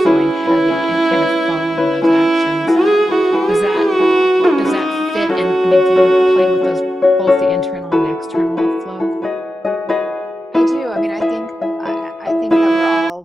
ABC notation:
X:1
M:4/4
L:1/8
Q:"Swing" 1/4=92
K:C#m
V:1 name="Ukulele"
[CEGB] [CEB] [CEGB] [CEB]2 [CEB] [CEGB]2 | [K:E] [EFGB] [EFB] [EFGB] [EFB] [EFGB] [EFB] [FGB]2 | [CFAc] [CFc] [CFAc] [CFc] [CFAc] [CFc] [CFAc]2 | [EFAB] [EFA] [EFAB] [EFA] [FGBd] [FGd] [FGBd]2 |
[EGBe] [EGe] [EGBe] [EGe] [EGBe] [EGe] [EGBe]2 |]
V:2 name="Viola"
E6 E2 | [K:E] G F G F2 C D E | F6 z2 | z8 |
z6 E2 |]